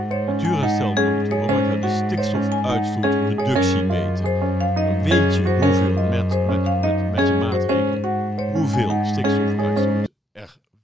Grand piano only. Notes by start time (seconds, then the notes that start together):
0.11 C5
0.28 C#4
0.63 D#4
0.97 C#4
1.32 G#4
1.49 C#4
1.83 F#4
2.18 C5
2.35 C#4
2.69 D#4
3.04 C#4
3.38 G#4
3.55 C#4
3.90 F4
4.24 G#4
4.42 C#4
4.76 D#4
5.11 C#4
5.45 F#4
5.62 C#4
5.97 F4
6.31 G#4
6.49 C#4
6.84 D#4
7.18 C#4
7.52 F#4
7.69 C#4
8.04 F#4
8.38 C5
8.55 C#4
8.90 D#4
9.24 C#4
9.59 G#4
9.76 C#4